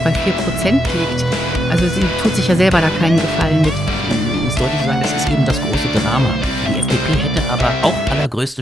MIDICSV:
0, 0, Header, 1, 5, 480
1, 0, Start_track
1, 0, Tempo, 465839
1, 878, Time_signature, 4, 2, 24, 8
1, 8515, End_track
2, 0, Start_track
2, 0, Title_t, "Lead electric guitar"
2, 0, Program_c, 0, 29
2, 0, Note_on_c, 0, 76, 109
2, 897, Note_on_c, 0, 71, 67
2, 917, Note_off_c, 0, 76, 0
2, 2524, Note_off_c, 0, 71, 0
2, 2810, Note_on_c, 0, 71, 85
2, 3026, Note_off_c, 0, 71, 0
2, 3039, Note_on_c, 0, 76, 94
2, 3748, Note_on_c, 0, 74, 91
2, 3777, Note_off_c, 0, 76, 0
2, 4705, Note_on_c, 0, 76, 88
2, 4737, Note_off_c, 0, 74, 0
2, 4931, Note_off_c, 0, 76, 0
2, 4952, Note_on_c, 0, 78, 105
2, 5508, Note_off_c, 0, 78, 0
2, 5508, Note_on_c, 0, 76, 105
2, 5664, Note_off_c, 0, 76, 0
2, 5668, Note_on_c, 0, 74, 95
2, 6369, Note_off_c, 0, 74, 0
2, 6369, Note_on_c, 0, 72, 95
2, 6612, Note_off_c, 0, 72, 0
2, 6625, Note_on_c, 0, 74, 90
2, 6861, Note_off_c, 0, 74, 0
2, 6865, Note_on_c, 0, 76, 92
2, 6931, Note_off_c, 0, 76, 0
2, 7106, Note_on_c, 0, 72, 89
2, 7332, Note_off_c, 0, 72, 0
2, 7345, Note_on_c, 0, 74, 84
2, 7823, Note_off_c, 0, 74, 0
2, 7827, Note_on_c, 0, 76, 92
2, 8511, Note_off_c, 0, 76, 0
2, 8515, End_track
3, 0, Start_track
3, 0, Title_t, "Overdriven electric guitar"
3, 0, Program_c, 1, 29
3, 0, Note_on_c, 1, 40, 68
3, 0, Note_on_c, 1, 47, 71
3, 130, Note_off_c, 1, 40, 0
3, 134, Note_off_c, 1, 47, 0
3, 160, Note_on_c, 1, 40, 83
3, 164, Note_on_c, 1, 47, 97
3, 170, Note_on_c, 1, 52, 92
3, 385, Note_off_c, 1, 40, 0
3, 387, Note_off_c, 1, 47, 0
3, 389, Note_off_c, 1, 52, 0
3, 399, Note_on_c, 1, 40, 67
3, 403, Note_on_c, 1, 47, 74
3, 615, Note_off_c, 1, 40, 0
3, 616, Note_off_c, 1, 47, 0
3, 637, Note_on_c, 1, 40, 60
3, 639, Note_on_c, 1, 47, 80
3, 853, Note_off_c, 1, 40, 0
3, 854, Note_off_c, 1, 47, 0
3, 881, Note_on_c, 1, 40, 77
3, 886, Note_on_c, 1, 47, 86
3, 890, Note_on_c, 1, 52, 87
3, 1105, Note_off_c, 1, 40, 0
3, 1108, Note_off_c, 1, 47, 0
3, 1110, Note_off_c, 1, 52, 0
3, 1129, Note_on_c, 1, 40, 63
3, 1131, Note_on_c, 1, 47, 83
3, 1340, Note_off_c, 1, 40, 0
3, 1341, Note_off_c, 1, 47, 0
3, 1364, Note_on_c, 1, 40, 81
3, 1364, Note_on_c, 1, 47, 97
3, 1372, Note_on_c, 1, 52, 90
3, 1581, Note_off_c, 1, 40, 0
3, 1587, Note_off_c, 1, 47, 0
3, 1591, Note_off_c, 1, 52, 0
3, 1594, Note_on_c, 1, 40, 65
3, 1599, Note_on_c, 1, 47, 70
3, 1811, Note_off_c, 1, 40, 0
3, 1814, Note_off_c, 1, 47, 0
3, 1840, Note_on_c, 1, 40, 64
3, 1842, Note_on_c, 1, 47, 76
3, 2054, Note_off_c, 1, 40, 0
3, 2055, Note_off_c, 1, 47, 0
3, 2083, Note_on_c, 1, 40, 82
3, 2086, Note_on_c, 1, 47, 86
3, 2089, Note_on_c, 1, 52, 83
3, 2305, Note_off_c, 1, 40, 0
3, 2307, Note_off_c, 1, 47, 0
3, 2308, Note_off_c, 1, 52, 0
3, 2322, Note_on_c, 1, 40, 68
3, 2323, Note_on_c, 1, 47, 67
3, 2535, Note_off_c, 1, 40, 0
3, 2536, Note_off_c, 1, 47, 0
3, 2560, Note_on_c, 1, 40, 67
3, 2562, Note_on_c, 1, 47, 71
3, 2773, Note_off_c, 1, 40, 0
3, 2775, Note_off_c, 1, 47, 0
3, 2801, Note_on_c, 1, 43, 81
3, 2806, Note_on_c, 1, 50, 92
3, 2806, Note_on_c, 1, 55, 88
3, 3023, Note_off_c, 1, 43, 0
3, 3026, Note_off_c, 1, 50, 0
3, 3026, Note_off_c, 1, 55, 0
3, 3042, Note_on_c, 1, 43, 72
3, 3044, Note_on_c, 1, 50, 77
3, 3254, Note_off_c, 1, 43, 0
3, 3255, Note_off_c, 1, 50, 0
3, 3280, Note_on_c, 1, 43, 83
3, 3284, Note_on_c, 1, 50, 87
3, 3285, Note_on_c, 1, 55, 100
3, 3502, Note_off_c, 1, 43, 0
3, 3504, Note_off_c, 1, 50, 0
3, 3505, Note_off_c, 1, 55, 0
3, 3515, Note_on_c, 1, 43, 65
3, 3522, Note_on_c, 1, 50, 69
3, 3730, Note_off_c, 1, 43, 0
3, 3733, Note_off_c, 1, 50, 0
3, 3754, Note_on_c, 1, 43, 72
3, 3758, Note_on_c, 1, 50, 68
3, 3969, Note_off_c, 1, 43, 0
3, 3971, Note_off_c, 1, 50, 0
3, 3991, Note_on_c, 1, 43, 94
3, 3993, Note_on_c, 1, 50, 92
3, 3997, Note_on_c, 1, 55, 101
3, 4214, Note_off_c, 1, 43, 0
3, 4218, Note_off_c, 1, 50, 0
3, 4220, Note_off_c, 1, 55, 0
3, 4227, Note_on_c, 1, 43, 67
3, 4231, Note_on_c, 1, 50, 74
3, 4445, Note_off_c, 1, 43, 0
3, 4447, Note_off_c, 1, 50, 0
3, 4469, Note_on_c, 1, 43, 65
3, 4475, Note_on_c, 1, 50, 71
3, 4686, Note_off_c, 1, 43, 0
3, 4689, Note_off_c, 1, 50, 0
3, 4707, Note_on_c, 1, 50, 86
3, 4712, Note_on_c, 1, 57, 96
3, 4718, Note_on_c, 1, 62, 100
3, 4934, Note_off_c, 1, 50, 0
3, 4937, Note_off_c, 1, 57, 0
3, 4940, Note_off_c, 1, 62, 0
3, 4949, Note_on_c, 1, 50, 75
3, 4954, Note_on_c, 1, 57, 86
3, 5166, Note_off_c, 1, 50, 0
3, 5168, Note_off_c, 1, 57, 0
3, 5186, Note_on_c, 1, 50, 84
3, 5193, Note_on_c, 1, 57, 90
3, 5199, Note_on_c, 1, 62, 100
3, 5414, Note_off_c, 1, 50, 0
3, 5417, Note_off_c, 1, 57, 0
3, 5420, Note_off_c, 1, 62, 0
3, 5433, Note_on_c, 1, 50, 65
3, 5434, Note_on_c, 1, 57, 68
3, 5647, Note_off_c, 1, 50, 0
3, 5648, Note_off_c, 1, 57, 0
3, 5668, Note_on_c, 1, 50, 64
3, 5674, Note_on_c, 1, 57, 78
3, 5885, Note_off_c, 1, 50, 0
3, 5888, Note_off_c, 1, 57, 0
3, 5913, Note_on_c, 1, 50, 82
3, 5916, Note_on_c, 1, 57, 84
3, 5923, Note_on_c, 1, 62, 92
3, 6137, Note_off_c, 1, 50, 0
3, 6139, Note_off_c, 1, 57, 0
3, 6142, Note_off_c, 1, 62, 0
3, 6150, Note_on_c, 1, 50, 77
3, 6151, Note_on_c, 1, 57, 93
3, 6366, Note_off_c, 1, 50, 0
3, 6367, Note_off_c, 1, 57, 0
3, 6386, Note_on_c, 1, 50, 66
3, 6397, Note_on_c, 1, 57, 81
3, 6604, Note_off_c, 1, 50, 0
3, 6610, Note_off_c, 1, 57, 0
3, 6627, Note_on_c, 1, 48, 84
3, 6636, Note_on_c, 1, 55, 95
3, 6638, Note_on_c, 1, 60, 95
3, 6855, Note_off_c, 1, 48, 0
3, 6859, Note_off_c, 1, 55, 0
3, 6860, Note_off_c, 1, 60, 0
3, 6867, Note_on_c, 1, 48, 73
3, 6874, Note_on_c, 1, 55, 77
3, 7085, Note_off_c, 1, 48, 0
3, 7089, Note_off_c, 1, 55, 0
3, 7111, Note_on_c, 1, 48, 96
3, 7114, Note_on_c, 1, 55, 91
3, 7116, Note_on_c, 1, 60, 99
3, 7337, Note_off_c, 1, 48, 0
3, 7339, Note_off_c, 1, 55, 0
3, 7340, Note_off_c, 1, 60, 0
3, 7357, Note_on_c, 1, 48, 59
3, 7359, Note_on_c, 1, 55, 64
3, 7571, Note_off_c, 1, 48, 0
3, 7572, Note_off_c, 1, 55, 0
3, 7604, Note_on_c, 1, 48, 59
3, 7607, Note_on_c, 1, 55, 72
3, 7815, Note_off_c, 1, 48, 0
3, 7816, Note_off_c, 1, 55, 0
3, 7840, Note_on_c, 1, 48, 89
3, 7844, Note_on_c, 1, 55, 90
3, 7849, Note_on_c, 1, 60, 88
3, 8060, Note_off_c, 1, 48, 0
3, 8065, Note_off_c, 1, 55, 0
3, 8068, Note_off_c, 1, 60, 0
3, 8073, Note_on_c, 1, 48, 62
3, 8078, Note_on_c, 1, 55, 83
3, 8290, Note_off_c, 1, 48, 0
3, 8292, Note_off_c, 1, 55, 0
3, 8312, Note_on_c, 1, 40, 85
3, 8316, Note_on_c, 1, 47, 83
3, 8323, Note_on_c, 1, 52, 87
3, 8515, Note_off_c, 1, 40, 0
3, 8515, Note_off_c, 1, 47, 0
3, 8515, Note_off_c, 1, 52, 0
3, 8515, End_track
4, 0, Start_track
4, 0, Title_t, "Picked electric bass"
4, 0, Program_c, 2, 34
4, 0, Note_on_c, 2, 28, 86
4, 146, Note_off_c, 2, 28, 0
4, 153, Note_on_c, 2, 28, 83
4, 386, Note_off_c, 2, 28, 0
4, 396, Note_on_c, 2, 35, 97
4, 627, Note_off_c, 2, 35, 0
4, 637, Note_on_c, 2, 28, 86
4, 868, Note_off_c, 2, 28, 0
4, 877, Note_on_c, 2, 28, 89
4, 1338, Note_off_c, 2, 28, 0
4, 1362, Note_on_c, 2, 28, 80
4, 1820, Note_off_c, 2, 28, 0
4, 1841, Note_on_c, 2, 40, 100
4, 2069, Note_off_c, 2, 40, 0
4, 2077, Note_on_c, 2, 28, 77
4, 2307, Note_off_c, 2, 28, 0
4, 2317, Note_on_c, 2, 30, 98
4, 2776, Note_off_c, 2, 30, 0
4, 2797, Note_on_c, 2, 31, 76
4, 3026, Note_off_c, 2, 31, 0
4, 3038, Note_on_c, 2, 31, 88
4, 3266, Note_off_c, 2, 31, 0
4, 3274, Note_on_c, 2, 31, 75
4, 3504, Note_off_c, 2, 31, 0
4, 3514, Note_on_c, 2, 31, 91
4, 3743, Note_off_c, 2, 31, 0
4, 3755, Note_on_c, 2, 31, 95
4, 3984, Note_off_c, 2, 31, 0
4, 3997, Note_on_c, 2, 31, 89
4, 4225, Note_off_c, 2, 31, 0
4, 4235, Note_on_c, 2, 38, 97
4, 4463, Note_off_c, 2, 38, 0
4, 4472, Note_on_c, 2, 37, 84
4, 4701, Note_off_c, 2, 37, 0
4, 4708, Note_on_c, 2, 38, 85
4, 5169, Note_off_c, 2, 38, 0
4, 5190, Note_on_c, 2, 38, 80
4, 5650, Note_off_c, 2, 38, 0
4, 5669, Note_on_c, 2, 50, 103
4, 5900, Note_off_c, 2, 50, 0
4, 5907, Note_on_c, 2, 38, 89
4, 6139, Note_off_c, 2, 38, 0
4, 6143, Note_on_c, 2, 35, 91
4, 6607, Note_off_c, 2, 35, 0
4, 6630, Note_on_c, 2, 36, 92
4, 6861, Note_off_c, 2, 36, 0
4, 6874, Note_on_c, 2, 36, 82
4, 7103, Note_off_c, 2, 36, 0
4, 7113, Note_on_c, 2, 36, 92
4, 7342, Note_off_c, 2, 36, 0
4, 7350, Note_on_c, 2, 36, 92
4, 7581, Note_off_c, 2, 36, 0
4, 7595, Note_on_c, 2, 36, 90
4, 7824, Note_off_c, 2, 36, 0
4, 7834, Note_on_c, 2, 36, 83
4, 8064, Note_off_c, 2, 36, 0
4, 8072, Note_on_c, 2, 43, 93
4, 8304, Note_off_c, 2, 43, 0
4, 8313, Note_on_c, 2, 28, 81
4, 8515, Note_off_c, 2, 28, 0
4, 8515, End_track
5, 0, Start_track
5, 0, Title_t, "Drums"
5, 155, Note_on_c, 9, 36, 92
5, 258, Note_off_c, 9, 36, 0
5, 395, Note_on_c, 9, 46, 56
5, 401, Note_on_c, 9, 38, 98
5, 498, Note_off_c, 9, 46, 0
5, 504, Note_off_c, 9, 38, 0
5, 875, Note_on_c, 9, 46, 56
5, 876, Note_on_c, 9, 36, 111
5, 978, Note_off_c, 9, 46, 0
5, 979, Note_off_c, 9, 36, 0
5, 1359, Note_on_c, 9, 46, 58
5, 1366, Note_on_c, 9, 38, 104
5, 1462, Note_off_c, 9, 46, 0
5, 1469, Note_off_c, 9, 38, 0
5, 1599, Note_on_c, 9, 36, 85
5, 1702, Note_off_c, 9, 36, 0
5, 1835, Note_on_c, 9, 46, 54
5, 1838, Note_on_c, 9, 36, 77
5, 1938, Note_off_c, 9, 46, 0
5, 1941, Note_off_c, 9, 36, 0
5, 2077, Note_on_c, 9, 36, 83
5, 2180, Note_off_c, 9, 36, 0
5, 2314, Note_on_c, 9, 46, 56
5, 2320, Note_on_c, 9, 38, 105
5, 2417, Note_off_c, 9, 46, 0
5, 2423, Note_off_c, 9, 38, 0
5, 2562, Note_on_c, 9, 38, 25
5, 2665, Note_off_c, 9, 38, 0
5, 2793, Note_on_c, 9, 46, 52
5, 2797, Note_on_c, 9, 36, 106
5, 2896, Note_off_c, 9, 46, 0
5, 2900, Note_off_c, 9, 36, 0
5, 3273, Note_on_c, 9, 46, 56
5, 3279, Note_on_c, 9, 38, 109
5, 3376, Note_off_c, 9, 46, 0
5, 3382, Note_off_c, 9, 38, 0
5, 3514, Note_on_c, 9, 36, 91
5, 3617, Note_off_c, 9, 36, 0
5, 3751, Note_on_c, 9, 46, 55
5, 3754, Note_on_c, 9, 36, 80
5, 3854, Note_off_c, 9, 46, 0
5, 3857, Note_off_c, 9, 36, 0
5, 3995, Note_on_c, 9, 36, 76
5, 4098, Note_off_c, 9, 36, 0
5, 4231, Note_on_c, 9, 46, 48
5, 4238, Note_on_c, 9, 38, 105
5, 4334, Note_off_c, 9, 46, 0
5, 4341, Note_off_c, 9, 38, 0
5, 4708, Note_on_c, 9, 46, 49
5, 4709, Note_on_c, 9, 36, 110
5, 4811, Note_off_c, 9, 46, 0
5, 4812, Note_off_c, 9, 36, 0
5, 5190, Note_on_c, 9, 46, 53
5, 5196, Note_on_c, 9, 38, 113
5, 5293, Note_off_c, 9, 46, 0
5, 5299, Note_off_c, 9, 38, 0
5, 5429, Note_on_c, 9, 36, 92
5, 5532, Note_off_c, 9, 36, 0
5, 5667, Note_on_c, 9, 46, 53
5, 5668, Note_on_c, 9, 36, 83
5, 5770, Note_off_c, 9, 46, 0
5, 5771, Note_off_c, 9, 36, 0
5, 5908, Note_on_c, 9, 36, 90
5, 6011, Note_off_c, 9, 36, 0
5, 6146, Note_on_c, 9, 46, 63
5, 6152, Note_on_c, 9, 38, 102
5, 6249, Note_off_c, 9, 46, 0
5, 6255, Note_off_c, 9, 38, 0
5, 6631, Note_on_c, 9, 36, 99
5, 6631, Note_on_c, 9, 46, 54
5, 6734, Note_off_c, 9, 36, 0
5, 6734, Note_off_c, 9, 46, 0
5, 7111, Note_on_c, 9, 46, 57
5, 7117, Note_on_c, 9, 38, 106
5, 7214, Note_off_c, 9, 46, 0
5, 7220, Note_off_c, 9, 38, 0
5, 7351, Note_on_c, 9, 36, 86
5, 7455, Note_off_c, 9, 36, 0
5, 7593, Note_on_c, 9, 36, 86
5, 7593, Note_on_c, 9, 46, 57
5, 7696, Note_off_c, 9, 36, 0
5, 7696, Note_off_c, 9, 46, 0
5, 7833, Note_on_c, 9, 36, 87
5, 7936, Note_off_c, 9, 36, 0
5, 8072, Note_on_c, 9, 46, 52
5, 8078, Note_on_c, 9, 38, 111
5, 8175, Note_off_c, 9, 46, 0
5, 8181, Note_off_c, 9, 38, 0
5, 8314, Note_on_c, 9, 36, 95
5, 8418, Note_off_c, 9, 36, 0
5, 8515, End_track
0, 0, End_of_file